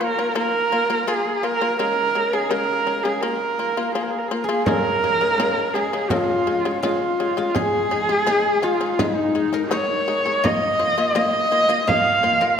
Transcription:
0.01 0.14 A#3 medium
0.01 0.14 F4 medium
0.01 0.36 A#4 medium
0.19 0.32 A#3 medium
0.19 0.32 F4 medium
0.35 0.64 A#3 medium
0.35 0.64 F4 medium
0.35 1.09 A#4 loud
0.72 0.86 A#3 medium
0.72 0.86 F4 medium
0.90 1.04 A#3 medium
0.90 1.04 F4 medium
1.07 1.36 A#3 medium
1.07 1.36 F4 medium
1.07 1.45 G#4 medium
1.43 1.58 A#3 medium
1.43 1.58 F4 medium
1.43 1.78 A#4 medium
1.61 1.76 A#3 medium
1.61 1.76 F4 medium
1.79 2.08 C#3 medium
1.79 2.08 G#3 medium
1.79 2.34 A#4 loud
2.15 2.30 C#3 medium
2.15 2.30 G#3 medium
2.33 2.48 C#3 medium
2.33 2.48 G#3 medium
2.33 2.51 G#4 medium
2.50 2.80 C#3 medium
2.50 2.80 G#3 medium
2.50 3.05 A#4 medium
2.87 3.01 C#3 medium
2.87 3.01 G#3 medium
3.03 3.19 C#3 medium
3.03 3.20 G#3 medium
3.03 3.23 G#4 medium
3.21 3.52 A#3 medium
3.21 3.52 F4 medium
3.21 3.93 A#4 medium
3.59 3.74 A#3 medium
3.59 3.74 F4 medium
3.77 3.92 A#3 medium
3.77 3.91 F4 medium
3.94 4.24 A#3 medium
3.94 4.24 F4 medium
3.94 4.03 G#4 medium
4.02 4.11 A#4 medium
4.10 4.20 G#4 medium
4.18 4.29 A#4 medium
4.28 4.46 A#3 medium
4.28 4.45 F4 medium
4.28 4.35 G#4 medium
4.33 4.45 A#4 medium
4.44 6.72 G#4 medium
4.44 4.66 G#4 medium
4.49 4.63 A#3 medium
4.49 4.63 F4 medium
4.66 4.96 C#3 medium
4.66 4.96 G#3 medium
4.66 6.78 A#4 medium
4.66 5.75 A#4 loud
4.66 frame drum medium
5.03 5.18 C#3 medium
5.03 5.18 G#3 medium
5.03 frame drum soft
5.20 5.36 C#3 medium
5.20 5.36 G#3 medium
5.20 frame drum soft
5.38 5.68 C#3 medium
5.38 5.68 G#3 medium
5.38 frame drum medium
5.73 5.90 C#3 medium
5.73 5.90 G#3 medium
5.73 6.11 G#4 medium
5.93 6.08 C#3 medium
5.93 6.08 G#3 medium
6.09 6.40 C#3 medium
6.09 6.40 G#3 medium
6.09 6.82 F4 medium
6.09 frame drum medium
6.47 6.62 C#3 medium
6.47 6.61 G#3 medium
6.65 6.80 C#3 medium
6.65 6.80 G#3 medium
6.82 7.12 C#3 medium
6.82 7.12 G#3 medium
6.82 7.57 F4 medium
6.82 7.37 F4 medium
6.82 frame drum medium
7.20 7.34 C#3 medium
7.20 7.34 G#3 medium
7.37 7.52 C#3 medium
7.37 7.51 G#3 medium
7.37 8.63 F4 medium
7.37 frame drum soft
7.55 7.84 G#3 medium
7.55 7.84 D#4 medium
7.55 8.65 G#4 loud
7.55 8.27 G#4 medium
7.55 frame drum medium
7.91 8.06 G#3 medium
7.91 8.06 D#4 medium
8.09 8.24 G#3 medium
8.09 8.23 D#4 medium
8.09 frame drum soft
8.27 8.56 G#3 loud
8.27 8.56 D#4 medium
8.27 10.55 G#4 medium
8.27 frame drum medium
8.62 8.77 G#3 medium
8.62 8.77 D#4 medium
8.62 11.15 F4 medium
8.62 9.02 F4 medium
8.81 8.95 G#3 medium
8.81 8.95 D#4 medium
8.99 9.28 G#3 medium
8.99 11.70 D#4 medium
8.99 9.28 D#4 medium
8.99 9.73 D#4 medium
8.99 frame drum medium
9.35 9.50 G#3 medium
9.35 9.50 D#4 medium
9.53 9.68 G#3 medium
9.53 9.68 D#4 medium
9.53 11.66 A#4 medium
9.71 10.00 G#3 medium
9.71 10.00 D#4 loud
9.71 10.46 C#5 medium
9.71 11.64 C#5 medium
9.71 frame drum medium
10.08 10.22 G#3 medium
10.08 10.22 D#4 medium
10.26 10.40 G#3 medium
10.26 10.40 D#4 medium
10.26 frame drum soft
10.44 10.72 A#3 medium
10.44 10.73 F4 medium
10.44 11.15 D#5 medium
10.44 11.16 D#5 loud
10.44 frame drum medium
10.79 10.94 A#3 medium
10.79 10.94 F4 medium
10.79 frame drum soft
10.98 11.12 A#3 medium
10.98 11.12 F4 medium
10.98 frame drum soft
11.15 11.44 A#3 medium
11.15 11.44 F4 medium
11.15 11.69 D#5 medium
11.15 11.89 D#5 loud
11.15 frame drum medium
11.52 11.66 A#3 medium
11.52 11.66 F4 medium
11.69 11.84 A#3 medium
11.69 11.84 F4 medium
11.69 12.60 D#5 medium
11.87 12.17 A#3 medium
11.87 12.16 F4 medium
11.87 12.60 F5 medium
11.87 12.60 F5 loud
11.87 frame drum medium
12.23 12.38 A#3 medium
12.23 12.38 F4 medium
12.41 12.56 A#3 medium
12.41 12.56 F4 medium
12.41 12.60 A#4 medium

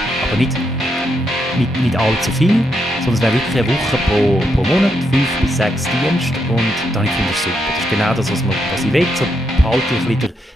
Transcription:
0.07 0.30 F2 medium
0.07 0.31 C3 medium
0.07 0.31 F3 medium
0.33 0.54 F2 medium
0.33 0.54 C3 medium
0.56 0.78 F2 medium
0.56 0.78 C3 medium
0.80 1.02 F2 medium
0.80 1.03 C3 medium
0.80 1.04 F3 medium
1.03 1.26 F2 medium
1.03 1.26 C3 medium
1.27 1.50 F2 medium
1.27 1.51 C3 medium
1.27 1.51 F3 medium
1.52 1.74 F2 medium
1.52 1.74 C3 medium
1.75 1.97 F2 medium
1.75 1.98 C3 medium
1.99 2.23 F2 medium
1.99 2.23 C3 medium
1.99 2.23 F3 medium
2.24 2.46 F2 medium
2.24 2.46 C3 medium
2.49 2.71 F2 medium
2.49 2.71 C3 medium
2.73 2.95 F2 medium
2.73 2.96 C3 medium
2.73 2.97 F3 loud
2.97 3.19 F2 medium
2.97 3.19 C3 medium
3.21 3.44 F2 medium
3.21 3.44 C3 loud
3.21 3.44 F3 medium
3.45 3.67 F2 medium
3.45 3.67 C3 medium
3.68 3.91 D#3 medium
3.68 3.92 A#3 medium
3.68 3.92 D#4 medium
3.93 4.16 F2 medium
3.93 4.16 C3 medium
3.93 4.16 F3 medium
4.17 4.39 F2 medium
4.17 4.39 C3 medium
4.41 4.63 F2 medium
4.41 4.63 C3 medium
4.64 4.88 F2 medium
4.64 4.88 C3 medium
4.64 4.88 F3 medium
4.90 5.12 F2 medium
4.90 5.12 C3 medium
5.13 5.36 F2 medium
5.13 5.37 C3 medium
5.13 5.37 F3 medium
5.39 5.60 F2 medium
5.39 5.60 C3 medium
5.61 5.83 F2 medium
5.61 5.84 C3 medium
5.85 6.08 F2 medium
5.85 6.08 C3 medium
5.85 6.09 F3 medium
6.09 6.31 F2 medium
6.09 6.32 C3 medium
6.34 6.56 F2 medium
6.34 6.56 C3 medium
6.58 6.81 F2 medium
6.58 6.81 C3 medium
6.58 6.82 F3 medium
6.83 7.04 F2 medium
6.83 7.04 C3 medium
7.06 7.29 F2 medium
7.06 7.30 C3 medium
7.06 7.30 F3 medium
7.31 7.53 G#2 medium
7.31 7.53 D#3 medium
7.31 7.54 G#3 medium
7.54 7.77 D#3 medium
7.54 7.78 A#3 medium
7.54 7.78 D#4 medium
7.78 8.01 F2 medium
7.78 8.02 C3 medium
7.78 8.02 F3 medium
8.04 8.25 F2 medium
8.04 8.25 C3 medium
8.28 8.49 F2 medium
8.28 8.49 C3 medium
8.51 8.74 F2 medium
8.51 8.75 C3 medium
8.51 8.75 F3 medium
8.76 8.98 F2 medium
8.76 8.98 C3 medium
9.01 9.23 F2 medium
9.01 9.23 C3 medium
9.01 9.24 F3 loud
9.25 9.46 F2 medium
9.25 9.47 C3 medium
9.49 9.70 F2 medium
9.49 9.70 C3 medium
9.72 9.95 F2 medium
9.72 9.95 C3 medium
9.72 9.96 F3 medium
9.97 10.18 F2 medium
9.97 10.19 C3 medium
10.21 10.27 F2 medium
10.21 10.27 C3 medium

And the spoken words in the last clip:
aber nicht, nicht, nicht allzu viel, sondern es wäre wirklich eine Woche pro, pro Monat, fünf bis sechs Dienste und da habe ich gefunden, das ist super. Das ist genau das, was, man, was ich will. So behalte ich ein bisschen